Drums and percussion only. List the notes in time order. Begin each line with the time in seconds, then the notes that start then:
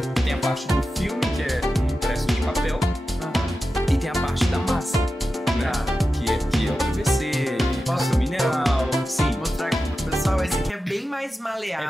0.03 closed hi-hat, cabasa
0.16 kick, snare, closed hi-hat, cabasa
0.30 closed hi-hat, cabasa
0.43 open hi-hat, cabasa
0.56 cabasa
0.70 kick, closed hi-hat, cabasa
0.83 closed hi-hat, cabasa
0.96 open hi-hat, cabasa
1.09 closed hi-hat, cabasa
1.23 kick, snare, closed hi-hat, cabasa
1.36 closed hi-hat, cabasa
1.49 open hi-hat, cabasa
1.63 closed hi-hat, cabasa
1.76 kick, closed hi-hat, cabasa
1.89 closed hi-hat, cabasa
2.02 open hi-hat, cabasa
2.16 closed hi-hat, cabasa
2.29 kick, snare, closed hi-hat, cabasa
2.42 closed hi-hat, cabasa
2.55 open hi-hat, cabasa
2.69 cabasa
2.82 kick, closed hi-hat, cabasa
2.95 closed hi-hat, cabasa
3.08 open hi-hat, cabasa
3.22 closed hi-hat, cabasa
3.35 kick, snare, closed hi-hat, cabasa
3.48 open hi-hat, cabasa
3.62 open hi-hat, cabasa
3.75 closed hi-hat, cabasa
3.88 kick, closed hi-hat, cabasa
4.01 closed hi-hat, cabasa
4.15 open hi-hat, cabasa
4.28 closed hi-hat, cabasa
4.41 kick, snare, closed hi-hat, cabasa
4.54 closed hi-hat, cabasa
4.68 open hi-hat, cabasa
4.81 cabasa
4.94 kick, closed hi-hat, cabasa
5.08 closed hi-hat, cabasa
5.21 open hi-hat, cabasa
5.34 closed hi-hat, cabasa
5.47 kick, snare, closed hi-hat, cabasa
5.61 closed hi-hat, cabasa
5.74 open hi-hat, cabasa
5.87 closed hi-hat, cabasa
6.00 kick, closed hi-hat, cabasa
6.14 closed hi-hat, cabasa
6.27 open hi-hat, cabasa
6.40 closed hi-hat, cabasa
6.54 kick, snare, closed hi-hat, cabasa
6.67 closed hi-hat, cabasa
6.80 open hi-hat, cabasa
6.93 cabasa
7.07 kick, closed hi-hat, cabasa
7.20 closed hi-hat, cabasa
7.33 open hi-hat, cabasa
7.46 closed hi-hat, cabasa
7.60 kick, snare, closed hi-hat, cabasa
7.73 open hi-hat, cabasa
7.86 open hi-hat, cabasa
8.00 closed hi-hat, cabasa
8.13 kick, closed hi-hat, cabasa
8.26 closed hi-hat, cabasa
8.39 open hi-hat, cabasa
8.53 closed hi-hat, cabasa
8.66 kick, snare, closed hi-hat, cabasa
8.79 closed hi-hat, cabasa
8.92 open hi-hat, cabasa
9.06 cabasa
9.19 kick, closed hi-hat, cabasa
9.32 closed hi-hat, cabasa
9.45 open hi-hat, cabasa
9.59 closed hi-hat, cabasa
9.72 kick, snare, closed hi-hat, cabasa
9.85 closed hi-hat, cabasa
9.99 open hi-hat, cabasa
10.12 closed hi-hat, cabasa
10.25 kick, closed hi-hat, cabasa
10.38 closed hi-hat, cabasa
10.52 open hi-hat, cabasa
10.65 closed hi-hat, cabasa